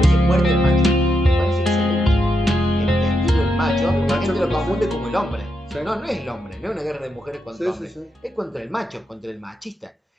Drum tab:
HH |x-x-x-x-|x-x-x-x-|x-x-x-x-|
SD |--o---o-|--o---o-|--------|
BD |o--o-o--|o----o--|o--o-o--|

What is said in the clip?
dice muerte al macho. Me parece excelente. ¿Mm? Entendido el macho, El porque la macho gente lo confunde como el hombre. Sí. No, no es el hombre, no es una guerra de mujeres contra Sí, sí, hombres. sí. es contra el macho, contra el machista.